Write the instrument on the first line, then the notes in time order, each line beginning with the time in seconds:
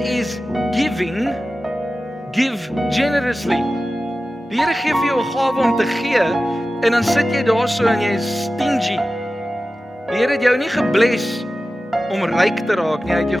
grand piano
Already playing: D#2 F#3 G#3 B3 A#4 B4 D#5
0.48 D#2 F#3 G#3
0.53 B3 A#4 D#5 F#5
1.26 C#5 F5
1.64 B4 D#5
2.69 D#2 F#3 G#3
2.75 B3 A#4 D#5 F#5
3.43 A#2 F3 A#3
3.48 C#4 A#4 F5 G#5
4.58 F#5 A#5
4.87 A#2 F3 A#3
4.91 C#4 A#4 A#5 C#6
5.57 A#2 F3 A#3
5.61 C#4 A#4 F5 A#5
6.26 A#2 F3 A#3
6.31 C#4 A#4 F5 G#5
7.01 G#2 F3 B3
7.06 D#4 F4 B4 F5
7.79 G#2 F3 B3
7.84 D#4 F4 F5 G#5
8.60 D#5 F#5
8.98 B4 F5
10.08 G#4 C#5
10.73 A#2 F3 G#3
10.78 C#4 F4 B4 D#5
11.93 C#5 F5
12.26 A#2 F3 G#3
12.31 C#4 F4 F5 G#5
13.03 C#2 F3 G#3
13.08 C#4 D#4 G#4 D#5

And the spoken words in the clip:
is giving, give generously. Die Here gee vir jou 'n gawe om te gee en dan sit jy daarso en jy's stingy. Die Here het jou nie gebless om ryk te raak nie, hy het jou